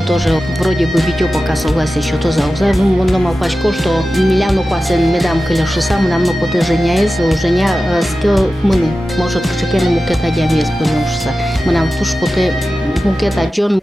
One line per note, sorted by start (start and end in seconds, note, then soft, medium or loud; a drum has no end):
0.00 0.29 G2 medium
0.00 0.28 F3 medium
0.00 0.27 A#3 medium
0.00 0.28 A#3 medium
0.00 0.28 C4 medium
0.00 0.97 C4 medium
0.00 0.29 F4 medium
0.00 0.31 F5 medium
0.27 0.87 C2 medium
0.27 0.98 C3 medium
0.27 0.98 D#3 medium
0.27 0.98 A#3 medium
0.27 1.00 C4 medium
0.27 0.99 G4 medium
0.27 2.71 D#5 medium
0.27 kick medium
0.27 closed hi-hat medium
0.63 closed hi-hat medium
0.97 1.58 C2 medium
0.97 1.34 D#3 medium
0.97 1.33 A#3 medium
0.97 1.32 C4 medium
0.97 snare loud
0.97 closed hi-hat medium
1.01 1.31 G4 medium
1.32 2.39 D#3 medium
1.32 2.04 A#3 soft
1.32 2.05 C4 medium
1.32 2.03 G4 medium
1.32 closed hi-hat medium
1.68 2.28 C2 medium
1.68 3.80 C4 medium
1.68 kick medium
1.68 closed hi-hat medium
1.87 snare soft
2.03 2.39 A#3 soft
2.03 2.38 C4 medium
2.03 2.39 G4 medium
2.03 closed hi-hat medium
2.38 2.69 C2 medium
2.38 3.07 D#3 medium
2.38 3.08 A#3 medium
2.38 3.09 C4 medium
2.38 3.09 G4 medium
2.38 snare loud
2.38 closed hi-hat medium
2.73 3.04 C2 medium
2.73 3.10 A#3 medium
2.73 kick medium
2.73 closed hi-hat medium
3.08 3.69 C2 medium
3.08 3.79 C3 medium
3.08 3.78 D#3 medium
3.08 3.79 G#3 medium
3.08 3.80 C4 medium
3.08 3.80 G#4 medium
3.08 kick medium
3.08 closed hi-hat medium
3.43 4.17 C5 medium
3.43 closed hi-hat soft
3.78 4.39 C2 medium
3.78 4.15 D#3 medium
3.78 4.15 G#3 medium
3.78 4.16 C4 medium
3.78 4.14 G#4 medium
3.78 snare medium
3.78 closed hi-hat medium
4.14 5.19 D#3 medium
4.14 4.86 G#3 soft
4.14 4.86 C4 soft
4.14 4.84 G#4 medium
4.14 4.81 G5 loud
4.14 closed hi-hat medium
4.49 5.10 C2 medium
4.49 6.61 C4 medium
4.49 kick medium
4.49 closed hi-hat medium
4.68 snare soft
4.85 5.21 G#3 soft
4.85 5.21 C4 soft
4.85 5.21 G#4 soft
4.85 5.22 F5 medium
4.85 closed hi-hat medium
5.20 5.51 C2 medium
5.20 5.90 D#3 medium
5.20 5.90 G#3 medium
5.20 5.92 C4 medium
5.20 5.72 D#5 medium
5.20 snare loud
5.20 closed hi-hat medium
5.24 5.91 G#4 medium
5.55 5.86 C2 medium
5.55 7.32 G#3 medium
5.55 closed hi-hat medium
5.73 6.64 D#5 medium
5.90 6.51 C2 medium
5.90 6.62 C3 medium
5.90 6.59 D#3 medium
5.90 6.59 G#3 medium
5.90 6.60 C4 medium
5.90 6.61 G#4 medium
5.90 kick medium
5.90 closed hi-hat medium
6.25 closed hi-hat medium
6.60 7.22 C2 medium
6.60 6.96 D#3 medium
6.60 6.96 G#3 medium
6.60 6.96 C4 medium
6.60 6.96 G#4 medium
6.60 6.98 F5 medium
6.60 snare medium
6.60 closed hi-hat medium
6.96 8.01 D#3 medium
6.96 7.67 G#3 soft
6.96 7.67 C4 soft
6.96 7.64 G#4 soft
6.96 8.34 D#5 medium
6.96 closed hi-hat medium
7.31 7.92 C2 medium
7.31 8.76 C4 soft
7.31 kick medium
7.31 closed hi-hat medium
7.66 8.02 G#3 soft
7.66 8.02 C4 soft
7.66 8.02 G#4 soft
7.66 closed hi-hat medium
8.01 8.33 C2 medium
8.01 8.72 D#3 medium
8.01 8.72 G#3 medium
8.01 8.72 C4 medium
8.01 8.73 G#4 medium
8.01 snare loud
8.01 closed hi-hat medium
8.37 8.74 C2 medium
8.37 8.73 G#3 medium
8.37 kick medium
8.37 closed hi-hat medium
8.72 9.33 A#1 medium
8.72 9.43 A#2 medium
8.72 9.41 F3 medium
8.72 9.43 A#3 medium
8.72 9.44 C4 medium
8.72 9.44 F4 medium
8.72 kick medium
8.72 closed hi-hat medium
9.09 9.82 C5 medium
9.09 closed hi-hat soft
9.43 10.05 A#1 medium
9.43 9.79 F3 medium
9.43 9.77 A#3 medium
9.43 9.77 C4 medium
9.43 9.76 F4 medium
9.43 snare loud
9.43 closed hi-hat medium
9.77 10.83 F3 medium
9.77 10.50 A#3 soft
9.77 10.49 C4 soft
9.77 10.48 F4 soft
9.77 10.87 G5 medium
9.77 closed hi-hat medium
10.14 10.74 A#1 medium
10.14 12.26 C4 medium
10.14 kick medium
10.14 closed hi-hat medium
10.32 snare soft
10.49 10.84 A#3 soft
10.49 10.85 C4 soft
10.49 10.85 F4 medium
10.49 closed hi-hat medium
10.85 11.16 A#1 medium
10.85 11.54 F3 medium
10.85 11.54 A#3 medium
10.85 11.55 C4 medium
10.85 11.55 F4 medium
10.85 11.59 F5 medium
10.85 snare loud
10.85 closed hi-hat medium
11.19 11.56 A#1 medium
11.19 11.55 A#3 medium
11.19 closed hi-hat medium
11.54 12.16 C2 medium
11.54 12.26 C3 medium
11.54 12.24 D#3 medium
11.54 12.26 A#3 medium
11.54 12.27 C4 medium
11.54 12.27 G4 medium
11.54 13.51 D#5 medium
11.54 kick medium
11.54 closed hi-hat medium
11.91 closed hi-hat medium
12.26 12.87 C2 medium
12.26 12.62 D#3 medium
12.26 12.62 A#3 medium
12.26 12.61 C4 medium
12.26 12.60 G4 medium
12.26 snare medium
12.26 closed hi-hat medium
12.61 13.51 D#3 medium
12.61 13.33 A#3 soft
12.61 13.34 C4 soft
12.61 13.32 G4 medium
12.61 closed hi-hat medium
12.96 13.51 C2 medium
12.96 13.51 C4 medium
12.96 kick medium
12.96 closed hi-hat medium
13.31 13.51 C4 medium
13.31 13.51 G4 medium
13.31 closed hi-hat medium
13.35 13.51 A#3 soft